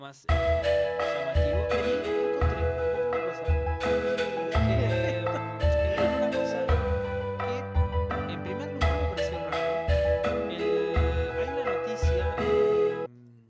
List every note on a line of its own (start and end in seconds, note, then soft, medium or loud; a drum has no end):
0.29 2.38 E2 medium
0.29 0.64 E4 medium
0.29 0.65 G#4 medium
0.29 0.64 B4 medium
0.29 0.62 E5 medium
0.29 0.63 E5 medium
0.29 0.64 G#5 medium
0.29 bombo rim medium
0.29 bombo low medium
0.63 0.82 E4 soft
0.63 0.82 B4 medium
0.63 0.97 D5 medium
0.63 0.82 E5 medium
0.63 0.81 G#5 medium
0.82 1.00 E4 soft
0.82 1.00 B4 soft
0.82 1.00 G#5 medium
1.00 1.35 E4 medium
1.00 1.36 G#4 medium
1.00 1.35 B4 medium
1.00 1.33 E5 medium
1.00 1.35 E5 medium
1.00 1.36 G#5 medium
1.00 bombo rim medium
1.34 1.53 E4 medium
1.34 1.52 B4 medium
1.34 1.71 D5 medium
1.34 1.54 E5 soft
1.34 1.52 G#5 medium
1.34 bombo rim soft
1.34 bombo low medium
1.53 1.71 E4 soft
1.53 1.71 B4 soft
1.53 1.71 G#5 medium
1.69 2.40 E3 soft
1.69 2.41 G#3 soft
1.69 2.41 B3 soft
1.69 2.06 E4 medium
1.69 2.07 G#4 medium
1.69 1.79 B4 medium
1.69 2.06 B4 medium
1.69 2.05 E5 medium
1.69 2.07 G#5 medium
1.69 bombo rim medium
1.78 1.84 G#4 medium
1.82 2.03 B4 medium
1.88 bombo rim soft
2.03 2.24 E4 medium
2.03 2.38 G#4 medium
2.03 2.23 B4 medium
2.03 2.24 E5 soft
2.03 bombo rim soft
2.08 2.23 G#5 medium
2.24 2.41 E4 soft
2.24 2.42 B4 soft
2.24 2.42 G#5 soft
2.24 bombo rim soft
2.40 4.52 B2 medium
2.40 2.77 E4 medium
2.40 2.78 G#4 medium
2.40 3.44 B4 medium
2.40 2.77 B4 medium
2.40 2.77 E5 medium
2.40 2.78 G#5 medium
2.40 bombo rim medium
2.40 bombo low medium
2.78 2.94 E4 medium
2.78 2.94 B4 medium
2.78 2.96 E5 medium
2.78 2.93 G#5 medium
2.94 3.12 E4 soft
2.94 3.13 B4 soft
2.94 3.12 G#5 medium
3.13 3.48 E4 medium
3.13 3.49 G#4 medium
3.13 3.49 B4 medium
3.13 3.48 E5 medium
3.13 3.49 G#5 medium
3.13 bombo rim medium
3.45 3.53 B4 medium
3.45 bombo rim soft
3.45 bombo low medium
3.49 3.66 E4 medium
3.49 3.66 B4 medium
3.49 3.67 E5 soft
3.49 3.65 G#5 medium
3.66 3.83 E4 soft
3.66 3.84 B4 soft
3.66 3.84 G#5 soft
3.81 4.54 E3 soft
3.81 4.54 G#3 soft
3.81 4.18 E4 medium
3.81 4.20 G#4 medium
3.81 4.16 B4 medium
3.81 4.18 E5 medium
3.81 bombo rim medium
3.85 4.54 B3 soft
3.85 4.18 B4 medium
3.85 4.19 G#5 medium
4.02 bombo rim soft
4.18 4.37 E4 medium
4.18 4.26 B4 medium
4.18 4.36 B4 medium
4.18 4.37 E5 medium
4.18 4.36 G#5 medium
4.18 bombo rim soft
4.37 4.53 E4 soft
4.37 4.55 B4 soft
4.37 4.55 G#5 soft
4.37 bombo rim soft
4.52 4.91 E4 medium
4.52 4.91 A4 medium
4.52 4.91 C5 medium
4.52 4.87 E5 medium
4.52 4.90 E5 medium
4.52 4.91 A5 medium
4.52 bombo rim medium
4.52 bombo low medium
4.56 6.65 A2 medium
4.89 5.09 E4 medium
4.89 5.08 A4 medium
4.89 5.31 C5 medium
4.89 5.09 E5 medium
4.89 5.07 A5 medium
5.08 5.25 E4 soft
5.08 5.25 A4 soft
5.08 5.25 A5 medium
5.26 5.60 E4 medium
5.26 5.61 A4 medium
5.26 5.62 C5 medium
5.26 5.60 E5 medium
5.26 5.61 A5 medium
5.26 bombo rim medium
5.60 5.79 E4 medium
5.60 5.78 A4 medium
5.60 5.94 D5 medium
5.60 5.79 E5 medium
5.60 5.78 A5 medium
5.60 bombo rim soft
5.60 bombo low medium
5.79 5.96 E4 soft
5.79 5.96 A4 soft
5.79 5.96 A5 soft
5.96 6.67 E3 soft
5.96 6.67 A3 soft
5.96 6.67 C4 medium
5.96 6.32 E4 medium
5.96 6.33 A4 medium
5.96 6.33 C5 medium
5.96 6.30 D5 medium
5.96 6.32 E5 medium
5.96 6.33 A5 medium
5.96 bombo rim medium
6.16 bombo rim soft
6.32 6.51 E4 soft
6.32 6.50 A4 medium
6.32 6.69 C5 medium
6.32 6.51 E5 soft
6.32 6.49 A5 medium
6.32 bombo rim soft
6.50 6.68 E4 soft
6.50 6.68 A4 soft
6.50 6.68 A5 soft
6.50 bombo rim soft
6.68 8.79 G2 medium
6.68 7.04 G4 medium
6.68 7.40 B4 medium
6.68 7.03 B4 medium
6.68 7.03 D5 medium
6.68 7.02 G5 medium
6.68 7.03 B5 medium
6.68 bombo rim medium
6.68 bombo low medium
7.03 7.22 B4 medium
7.03 7.21 D5 medium
7.03 7.22 G5 soft
7.03 7.20 B5 medium
7.21 7.38 B4 soft
7.21 7.39 D5 soft
7.21 7.39 B5 medium
7.39 7.75 G4 medium
7.39 7.74 B4 medium
7.39 7.75 D5 medium
7.39 7.73 G5 medium
7.39 7.75 B5 medium
7.39 bombo rim medium
7.58 bombo rim soft
7.74 7.92 B4 medium
7.74 7.92 D5 medium
7.74 7.93 G5 medium
7.74 7.91 B5 medium
7.74 bombo low medium
7.92 8.09 B4 soft
7.92 8.09 D5 soft
7.92 8.09 B5 medium
7.92 bombo rim soft
8.10 8.80 D3 soft
8.10 8.80 G3 soft
8.10 8.80 B3 soft
8.10 8.46 G4 medium
8.10 8.45 B4 medium
8.10 8.45 D5 medium
8.10 8.45 G5 medium
8.10 8.46 B5 medium
8.10 bombo rim medium
8.46 8.63 B4 medium
8.46 8.63 D5 medium
8.46 8.64 G5 medium
8.46 8.62 B5 medium
8.63 8.81 B4 soft
8.63 8.82 D5 soft
8.63 8.82 B5 soft
8.81 10.92 E2 medium
8.81 9.16 E4 medium
8.81 9.17 G#4 medium
8.81 9.16 B4 medium
8.81 8.89 E5 medium
8.81 9.15 E5 medium
8.81 9.17 G#5 medium
8.81 bombo rim medium
8.81 bombo low medium
9.16 9.34 E4 medium
9.16 9.33 B4 medium
9.16 9.26 D5 medium
9.16 9.35 E5 medium
9.16 9.32 G#5 medium
9.33 9.51 E4 soft
9.33 9.52 B4 soft
9.33 9.52 G#5 soft
9.52 9.87 E4 medium
9.52 9.89 G#4 medium
9.52 9.87 B4 medium
9.52 9.86 E5 medium
9.52 9.88 G#5 medium
9.52 bombo rim medium
9.87 10.05 E4 soft
9.87 10.04 B4 soft
9.87 10.22 D5 medium
9.87 10.06 E5 medium
9.87 10.04 G#5 medium
9.87 bombo rim soft
9.87 bombo low medium
10.05 10.23 E4 soft
10.05 10.22 B4 soft
10.05 10.23 G#5 soft
10.23 10.93 E3 soft
10.23 10.94 G#3 soft
10.23 10.94 B3 soft
10.23 10.58 E4 medium
10.23 10.60 G#4 medium
10.23 10.32 B4 medium
10.23 10.59 B4 medium
10.23 10.58 E5 medium
10.23 10.59 G#5 medium
10.23 bombo rim medium
10.43 bombo rim soft
10.59 10.77 E4 medium
10.59 10.93 G#4 medium
10.59 10.76 B4 medium
10.59 10.77 E5 medium
10.59 10.75 G#5 medium
10.59 bombo rim soft
10.76 10.93 E4 soft
10.76 10.93 B4 soft
10.76 10.94 G#5 soft
10.76 bombo rim soft
10.94 13.05 B2 medium
10.94 11.28 E4 medium
10.94 11.30 G#4 medium
10.94 11.97 B4 medium
10.94 11.29 B4 medium
10.94 11.28 E5 medium
10.94 11.29 G#5 medium
10.94 bombo rim medium
10.94 bombo low medium
11.29 11.48 E4 medium
11.29 11.47 B4 medium
11.29 11.48 E5 medium
11.29 11.46 G#5 medium
11.47 11.64 E4 soft
11.47 11.64 B4 soft
11.47 11.65 G#5 soft
11.65 12.00 E4 medium
11.65 12.01 G#4 medium
11.65 12.00 B4 medium
11.65 11.99 E5 medium
11.65 12.00 G#5 medium
11.65 bombo rim medium
12.00 12.19 E4 medium
12.00 12.18 B4 medium
12.00 12.36 B4 medium
12.00 12.19 E5 medium
12.00 12.18 G#5 medium
12.00 bombo rim soft
12.00 bombo low medium
12.19 12.36 E4 soft
12.19 12.37 B4 soft
12.19 12.37 G#5 soft
12.37 13.06 E3 soft
12.37 13.06 G#3 soft
12.37 13.06 B3 soft
12.37 12.71 E4 medium
12.37 12.73 G#4 medium
12.37 12.87 G#4 medium
12.37 12.72 B4 medium
12.37 12.71 E5 medium
12.37 12.73 G#5 medium
12.37 bombo rim medium
12.56 bombo rim soft
12.72 12.90 E4 soft
12.72 12.90 B4 medium
12.72 12.90 E5 soft
12.72 12.89 G#5 medium
12.72 bombo rim soft
12.90 13.06 E4 soft
12.90 13.06 B4 soft
12.90 13.06 G#5 soft
12.90 bombo rim soft